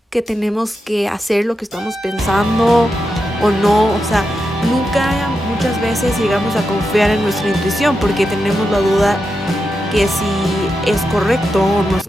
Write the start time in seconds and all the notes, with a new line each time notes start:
0.26 closed hi-hat
0.74 closed hi-hat
1.22 closed hi-hat
1.71 G5, closed hi-hat
2.18 E1 E2 B2 E3 G3 B3 E4 G4 B4 D5 E5 G5 D6, kick, open hi-hat
2.42 E1 E3 G3 B3 E4 G4, open hi-hat
2.66 E1 E3 G3 B3 E4 G4 E5, snare, open hi-hat
2.91 E3 G3 B3 D4 E4 G4, kick, open hi-hat
3.08 F#5
3.16 E1 E2 B2 E3 G3 B3 E4 G4, kick, open hi-hat
3.21 G5
3.41 E3 G3 B3 D4 E4 G4, open hi-hat
3.58 F#5
3.63 D2 E3 G3 B3 E4 G4 E5, snare, open hi-hat
3.89 E1 E3 G3 B3 E4 G4, open hi-hat
4.13 E1 E2 B2 E3 G3 B3 E4 G4 D5, kick, open hi-hat
4.38 E1 E3 G3 B3 E4 G4, open hi-hat
4.61 E1 E3 G3 B3 E4 G4, snare, open hi-hat
4.66 B4
4.85 E1 E3 G3 B3 D4 E4 G4, kick, open hi-hat
4.89 E3
5.09 E1 E2 B2 E3 G3 B3 E4 G4, kick, open hi-hat
5.34 E1 E3 B3 D4 E4 G4, open hi-hat
5.38 E3 G3
5.58 E1 E3 G3 B3 E4 G4 G5, snare, open hi-hat
5.82 E1 E3 G3 B3 E4 G4, open hi-hat
6.06 G2 D3 G3 B3 D4 G4 D5, kick, open hi-hat
6.31 G1 G3 B3 D4 G4, open hi-hat
6.55 G1 G3 B3 D4 G4 E5, snare, open hi-hat
6.81 G3 B3 D4 G4, kick, open hi-hat
6.93 F#5
7.04 G1 G2 D3 G3 B3 D4 G4 G5, kick, open hi-hat
7.29 G3 B3 D4 G4 A5, open hi-hat
7.52 E2 G3 B3 D4 G4, snare, open hi-hat
7.76 G1 G3 B3 D4 G4, open hi-hat
8.01 G1 G2 D3 G3 B3 D4 G4 A5, kick, open hi-hat
8.06 G5
8.24 G1 G3 B3 D4 G4, open hi-hat
8.48 G1 G3 B3 D4 G4, snare, open hi-hat
8.53 F#5
8.72 G1 G3 B3 D4 G4, kick, open hi-hat
8.97 G1 G2 D3 G3 B3 D4 G4, kick, open hi-hat
9.22 G1 G3 B3 D4 G4, open hi-hat
9.47 G1 G3 B3 D4 G4 G5, snare, open hi-hat
9.70 G1 G3 B3 D4 G4, open hi-hat
9.75 G3
9.95 E1 E2 B2 E3 G3 B3 E4 G4 D5 E5 G5, kick, crash
10.20 E1 E3 G3 B3 E4 G4, open hi-hat
10.44 E1 E3 G3 B3 E4 G4 E5, snare, open hi-hat
10.69 E3 G3 B3 D4 E4 G4, kick, open hi-hat
10.82 F#5
10.93 E1 E2 B2 E3 G3 B3 E4 G4 G5, kick, open hi-hat
11.17 E3 G3 B3 D4 E4 G4, open hi-hat
11.28 F#5
11.40 D2 E3 G3 B3 E4 G4 E5, snare, open hi-hat
11.65 E1 E3 G3 B3 E4 G4, open hi-hat
11.69 E3
11.89 E1 E2 B2 E3 G3 B3 E4 G4 D5, kick, open hi-hat